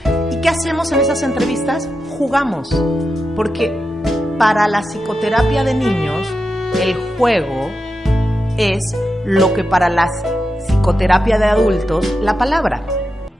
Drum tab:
HH |xxxxxx|xxxxxx|xxxxxx|xxxxxx|
SD |---o--|---o--|---o--|---o--|
BD |o-----|o--o--|o-----|o-----|

HH |xxxxxx|
SD |---o--|
BD |o-----|